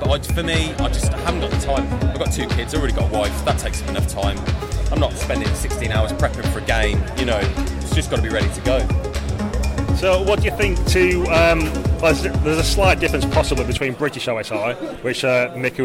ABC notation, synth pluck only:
X:1
M:4/4
L:1/16
Q:"Swing 16ths" 1/4=122
K:C#m
V:1 name="Synth pluck"
G z2 C z2 C z2 G B, G C z C B, | C z2 G z2 C z2 C z2 G z2 C | z2 C z2 G z2 C z2 C z2 G z | z C z2 C z2 G z2 C z2 C z2 |
G z2 C z2 C z2 G z2 G, z2 C | C z2 G z2 C z2 C z2 G z2 C | z2 C z2 G z2 C z2 C z2 G z |]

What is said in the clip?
But I, for me, I just haven't got the time. I've got two kids, I've already got a wife. That takes up enough time. I'm not spending 16 hours prepping for a game. You know, it's just got to be ready to go. So, what do you think to? Um, well, there's, there's a slight difference possibly between British OSR, which uh, Mick, who